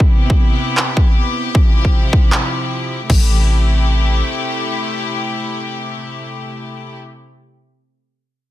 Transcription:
Already playing: C3
0.00 B3 E4 G4, kick
0.30 kick
0.77 clap
0.97 kick
1.55 C3 F3 E4, kick
1.85 kick
2.13 kick
2.32 clap
3.09 A1 C3 A3 E4 G4, kick, crash

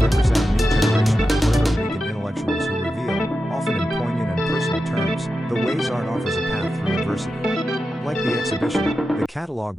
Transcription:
Already playing: A1 C3 E3 A3 F#4
0.00 E4, high conga, low conga
0.12 G4, kick, closed hi-hat, muted conga
0.24 A1, kick, low conga
0.35 snare, closed hi-hat
0.48 E1
0.59 A4, closed hi-hat
0.71 snare, high conga
0.82 A2, snare, closed hi-hat, muted conga
0.95 E4
1.06 closed hi-hat, muted conga, low conga
1.19 G1 A3
1.30 G4, snare, closed hi-hat
1.42 A1, snare, closed hi-hat
1.53 D4, closed hi-hat, muted conga, high conga
1.66 snare, closed hi-hat
1.77 C3 E3 A3 E4, closed hi-hat
1.89 E4, snare
2.00 G4, closed hi-hat
2.24 closed hi-hat
2.37 snare
2.48 A4, snare, closed hi-hat
2.60 snare
2.71 closed hi-hat
2.84 E4
2.95 closed hi-hat
3.08 G3
3.19 A3, closed hi-hat
3.31 snare
3.42 closed hi-hat
3.66 A3, closed hi-hat
3.79 E4
3.90 G4, closed hi-hat
4.13 closed hi-hat
4.37 A4, closed hi-hat
4.49 snare
4.60 closed hi-hat
4.73 E4
4.84 closed hi-hat
4.97 G3
5.08 A3, closed hi-hat
5.32 closed hi-hat
5.55 A3 B3, closed hi-hat
5.68 E4, snare
5.79 G4, closed hi-hat
6.03 closed hi-hat
6.15 snare
6.26 A4, closed hi-hat
6.50 closed hi-hat
6.62 E4
6.74 closed hi-hat
6.86 G3
6.97 A3, closed hi-hat
7.10 snare
7.21 closed hi-hat
7.44 A3, closed hi-hat
7.56 E4
7.68 G4, closed hi-hat
7.92 closed hi-hat
8.15 A4, closed hi-hat
8.27 snare
8.39 closed hi-hat
8.51 E4
8.62 snare, closed hi-hat
8.75 G3, snare, closed hi-hat
8.86 A3, snare, closed hi-hat
8.98 snare, closed hi-hat
9.10 snare, closed hi-hat
9.22 snare, closed hi-hat

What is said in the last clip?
represent a new generation of Puerto Rican intellectuals who reveal, often in poignant and personal terms, the ways art offers a path through adversity. Like the exhibition, the catalog